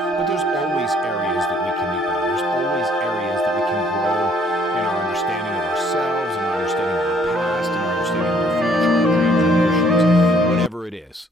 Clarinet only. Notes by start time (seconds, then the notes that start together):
Already playing: F4
0.71 G4
1.54 A4
2.37 C5
3.21 C5
4.06 A4
4.88 G4
5.72 A4
6.54 A#4
7.36 C5
8.21 D#5
8.62 D5
9.05 C5
9.90 D#5